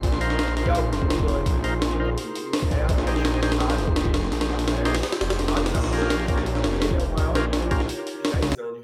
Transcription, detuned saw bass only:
\new Staff \with { instrumentName = "Detuned saw bass" } { \clef bass \time 4/4 \key ees \mixolydian \tempo 4 = 168 bes,,2~ bes,,8 f,,4. | bes,,2 r4. bes,,8 | bes,,2~ bes,,8 f,,4. | bes,,2 r8 f,,8 f,,8 f,,8 |
bes,,2~ bes,,8 f,,4. | bes,,2 r4. des,8 | }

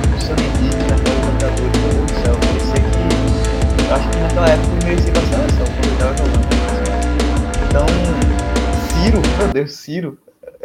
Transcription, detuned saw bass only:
\new Staff \with { instrumentName = "Detuned saw bass" } { \clef bass \time 4/4 \key a \minor \tempo 4 = 176 a,,4. a,,4. a,,8 a,,8~ | a,,8 a,,4. e,,4 a,,4 | a,,4. a,,4. a,,8 a,,8~ | a,,8 a,,4. a,,2 |
b,,4. b,,4. b,,8 b,,8~ | b,,8 b,,4. f,,4 b,,4 | b,,4. b,,4. b,,8 b,,8 | }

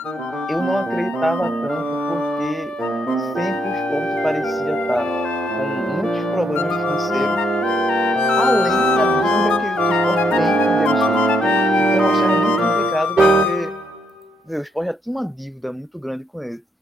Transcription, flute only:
\new Staff \with { instrumentName = "Flute" } { \time 3/4 \key ees \major \tempo 4 = 110 ees'''16 c'''16 d'''8 c'''8 bes''8 c'''8 bes''8 | d'''4. r8 bes''8 c'''8 | bes''8 aes''8 g''8 f''8 g''8 f''8 | a''4. r4. |
f'''16 ees'''16 d'''8 c'''8 bes''8 c'''8 bes''8 | g'''16 e'''16 f'''8 e'''8 d'''8 c'''8 ees'''8 | d'''16 bes''16 c'''16 aes''16 bes''16 g''16 aes''8 c'''16 d'''16 c'''16 a''16 | bes''8 g''8 c'''8 bes''16 c'''16 d'''4 |
ees'''8 r2 r8 | }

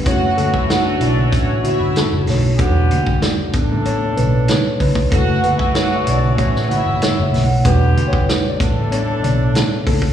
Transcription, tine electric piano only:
\new Staff \with { instrumentName = "Tine electric piano" } { \time 4/4 \key fis \phrygian \tempo 4 = 95 << { cis''8 a'8 fis'16 d'16 e'4 fis'8 a'8 cis''8 | r4 d''4 cis''8 b'8 cis''8 b'8 | a'8 b'8 \tuplet 3/2 { cis''8 e''8 d''8 } e''8 fis''8 \tuplet 3/2 { cis''8 e''8 fis''8 } | \tuplet 3/2 { b'4 cis''8~ cis''8 d''4 } cis''8 d''4 a'8 | } \\ { <a cis' e'>4. r2 r8 | <g d' fis'>4. <g b d'>2~ <g b d'>8 | <a e'>1 | <g d' fis'>8 r4. <g b d'>2 | } >> }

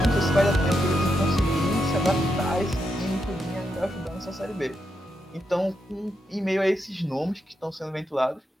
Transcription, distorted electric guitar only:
\new Staff \with { instrumentName = "Distorted electric guitar" } { \clef bass \time 4/4 \key b \major \tempo 4 = 90 <fis, cis fis>8 <cis fis>8 <fis, cis fis>4. <cis fis>8 <fis, cis fis>8 <cis fis>8 | <b, fis b>8 <fis b>8 <b, fis b>4. <fis b>8 <b, fis b>8 <fis b>8 | <b, fis b>8 <fis b>8 <b, fis b>4. <fis b>8 <b, fis b>8 <fis b>8 | }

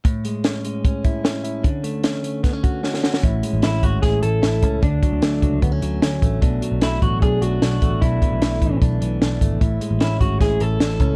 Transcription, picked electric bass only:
\new Staff \with { instrumentName = "Picked electric bass" } { \clef bass \time 4/4 \key a \major \tempo 4 = 151 r1 | r1 | a,,8 r16 a,,16 r8 gis,,8 a,,8 a,,8 a,,8 cis,8 | d,8 r16 d,16 d,8 cis,8 d,8 d,8 d,8 a,,8 |
b,,8 r16 b,,16 b,,8 a,,8 b,,8 b,,8 b,,8 a,,8 | b,,8 r16 b,,16 b,,8 a,,8 b,,8 b,,8 b,,8 gis,,8 | a,,8 r16 a,,16 r8 gis,,8 a,,8 a,,8 r8 cis,8 | }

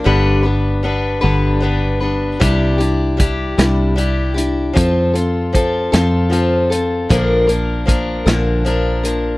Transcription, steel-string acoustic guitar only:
\new Staff \with { instrumentName = "Steel-string acoustic guitar" } { \time 6/8 \key c \major \tempo 4. = 51 <g, d g b d' b'>8 <g b d' b'>8 <g b d' b'>8 <g, d g b d' b'>8 <g b d' b'>8 <g b d' b'>8 | <c g d' e' g'>8 <d' e' g'>8 <g d' e' g'>8 <c g d' e' g'>8 <g d' e' g'>8 <d' e' g'>8 | <f c' f' a'>8 <c' f' a'>8 <f c' f' a'>8 <f c' f' a'>8 <f c' f' a'>8 <c' f' a'>8 | <bes, d f bes d' bes'>8 <f bes d' bes'>8 <f bes d' bes'>8 <bes, d f bes d' bes'>8 <f bes d' bes'>8 <f bes d' bes'>8 | }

